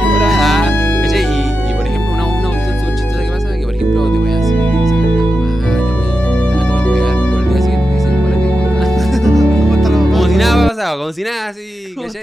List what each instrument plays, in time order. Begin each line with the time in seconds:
0.01 sub bass G#1, felt piano G#2, cello E4, vibraphone G#4, violin B5
0.17 vibraphone F#5
0.32 felt piano F#3, cello D4, vibraphone F#5
0.47 vibraphone G#4
0.62 felt piano D4, cello E4, vibraphone D5, violin G#5
0.77 vibraphone B4
0.93 felt piano F#4, vibraphone G#4
1.08 vibraphone B4
1.24 cello D4, felt piano G#4, violin F#5
1.39 vibraphone G#4
1.57 cello C#4, felt piano F#4, vibraphone B4
1.72 vibraphone B4
1.88 felt piano G#2, cello B3, vibraphone G#4, violin A5
2.06 vibraphone F#5
2.21 felt piano F#3
2.38 vibraphone G#4
2.52 felt piano D4, vibraphone D5, violin G#5
2.69 vibraphone B4
2.85 felt piano F#4, vibraphone G#4
3.01 vibraphone B4
3.17 felt piano G#4
3.32 vibraphone G#4
3.48 felt piano F#4, vibraphone B4
3.64 vibraphone B4
3.79 sub bass A1, felt piano A2, cello E3, vibraphone A4, violin B4
3.95 vibraphone B5
4.12 felt piano E3
4.26 vibraphone E5
4.41 felt piano B3, vibraphone A4
4.57 vibraphone E5
4.73 felt piano E4, vibraphone A5
4.88 vibraphone B5
5.03 vibraphone A4, felt piano A4
5.18 vibraphone B5
5.33 felt piano B3
5.63 sub bass B1, felt piano B1, cello F#3, vibraphone B4, violin D5
5.79 vibraphone B5
5.95 felt piano F#2
6.09 vibraphone D5
6.24 felt piano B3, vibraphone B4
6.39 vibraphone D5
6.54 felt piano D4, vibraphone F#5
6.69 vibraphone B5
6.84 felt piano F#4, vibraphone B4
7.00 vibraphone B5
7.15 felt piano B3
7.44 sub bass C#2, felt piano C#2, vibraphone F#4, violin A4
7.59 vibraphone F#5
7.76 felt piano C#3
7.90 vibraphone A4
8.05 felt piano A3, vibraphone F#4
8.19 vibraphone A4
8.35 felt piano F#4, vibraphone C#5
8.49 vibraphone F#5
8.65 vibraphone F#4, felt piano A4
8.80 vibraphone F#5
8.96 felt piano A3
9.24 sub bass D2, felt piano D2, cello F#3, vibraphone D4
9.40 vibraphone D5
9.56 felt piano A2
9.71 vibraphone F#4
9.86 felt piano A3, vibraphone D4
10.01 vibraphone F#4
10.16 felt piano F#4, vibraphone A4
10.31 vibraphone D5
10.46 vibraphone D4, felt piano A4
10.61 vibraphone D5